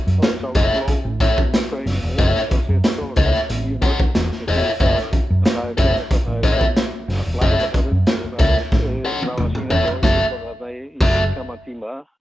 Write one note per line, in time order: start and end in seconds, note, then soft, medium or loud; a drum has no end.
0.07 0.19 F#2 medium
0.07 closed hi-hat soft
0.22 snare loud
0.22 closed hi-hat medium
0.40 muted fingered electric bass stroke medium
0.55 0.68 F#1 loud
0.55 0.76 A4 medium
0.55 0.76 C#5 medium
0.55 0.76 E5 loud
0.55 kick loud
0.55 snare soft
0.55 closed hi-hat medium
0.73 snare soft
0.88 muted fingered electric bass stroke medium
0.88 kick medium
0.88 closed hi-hat medium
1.05 1.30 A1 medium
1.20 1.36 A4 medium
1.20 1.36 C#5 medium
1.20 1.36 E5 medium
1.20 kick loud
1.20 snare soft
1.20 closed hi-hat medium
1.38 kick loud
1.54 snare loud
1.54 closed hi-hat medium
1.86 1.99 F#1 loud
1.86 snare soft
1.86 open hi-hat medium
2.03 2.15 E1 medium
2.18 2.32 F#1 loud
2.18 2.39 A4 medium
2.18 2.40 C#5 loud
2.18 2.40 E5 loud
2.18 kick loud
2.18 closed hi-hat medium
2.36 snare soft
2.36 closed hi-hat soft
2.51 muted fingered electric bass stroke soft
2.51 kick loud
2.51 closed hi-hat medium
2.69 2.81 F#2 medium
2.84 snare loud
2.84 closed hi-hat medium
3.01 muted fingered electric bass stroke medium
3.16 3.30 C#2 medium
3.16 3.37 A4 medium
3.16 3.38 C#5 medium
3.16 3.38 E5 loud
3.16 kick medium
3.16 closed hi-hat medium
3.34 snare soft
3.50 3.75 A1 medium
3.50 closed hi-hat loud
3.82 3.97 A4 medium
3.82 3.98 C#5 medium
3.82 3.98 F#5 loud
3.82 kick loud
3.82 snare soft
3.82 closed hi-hat medium
4.00 kick loud
4.15 4.28 E1 loud
4.15 snare loud
4.15 closed hi-hat medium
4.32 snare soft
4.48 4.61 E1 medium
4.48 4.68 A4 loud
4.48 4.69 C#5 loud
4.48 4.69 E5 loud
4.48 open hi-hat medium
4.80 4.94 F#1 loud
4.80 4.95 A4 medium
4.80 4.96 C#5 medium
4.80 4.96 E5 loud
4.80 kick loud
4.80 closed hi-hat medium
4.98 snare soft
4.98 closed hi-hat soft
5.13 muted fingered electric bass stroke soft
5.13 kick medium
5.13 closed hi-hat medium
5.30 5.42 F#2 loud
5.45 snare loud
5.45 closed hi-hat medium
5.63 muted fingered electric bass stroke soft
5.77 5.92 F#1 loud
5.77 5.93 A4 medium
5.77 5.93 C#5 medium
5.77 5.94 E5 loud
5.77 kick loud
5.77 snare soft
5.77 closed hi-hat medium
5.96 snare soft
6.11 muted fingered electric bass stroke soft
6.11 kick medium
6.11 closed hi-hat loud
6.27 6.53 A1 medium
6.43 6.64 A4 medium
6.43 6.64 C#5 medium
6.43 6.65 E5 medium
6.43 kick loud
6.43 snare soft
6.43 closed hi-hat medium
6.61 kick medium
6.77 snare loud
6.77 closed hi-hat loud
7.08 7.22 F#1 loud
7.08 snare soft
7.08 open hi-hat medium
7.26 7.38 E1 medium
7.42 7.55 F#1 loud
7.42 7.62 A4 medium
7.42 7.63 C#5 medium
7.42 7.63 E5 loud
7.42 kick loud
7.42 closed hi-hat medium
7.60 snare soft
7.60 closed hi-hat soft
7.74 muted fingered electric bass stroke soft
7.74 kick loud
7.74 closed hi-hat medium
7.92 8.03 F#2 medium
8.07 snare loud
8.07 closed hi-hat medium
8.24 muted fingered electric bass stroke medium
8.39 8.53 C#2 loud
8.39 8.54 A4 medium
8.39 8.55 C#5 medium
8.39 8.55 E5 loud
8.39 kick loud
8.39 snare soft
8.39 closed hi-hat medium
8.57 snare soft
8.72 8.97 A1 loud
8.72 kick loud
8.72 snare medium
9.05 9.20 A4 medium
9.05 9.20 C#5 medium
9.05 9.20 F#5 loud
9.22 high tom medium
9.38 9.51 E1 medium
9.38 mid tom medium
9.55 mid tom medium
9.70 9.83 E1 medium
9.70 9.85 A4 medium
9.70 9.85 C#5 medium
9.70 9.86 E5 loud
9.70 floor tom loud
9.88 floor tom loud
10.03 10.22 F#1 loud
10.03 10.23 F#4 medium
10.03 10.24 A4 medium
10.03 10.24 E5 loud
10.03 kick loud
10.03 snare medium
11.01 11.31 F#1 loud
11.01 11.21 F#4 medium
11.01 11.21 A4 medium
11.01 11.22 E5 medium
11.01 kick loud
11.01 crash medium